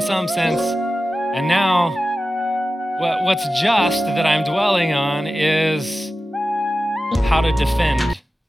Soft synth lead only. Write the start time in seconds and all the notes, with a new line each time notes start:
Already playing: D#5
0.29 F5
0.50 F5
1.12 G#5
1.33 A#5
1.95 G#5
2.16 F#5
2.79 F#5
3.41 F5
6.33 G#5
6.95 C6
7.16 A#5
7.79 A#5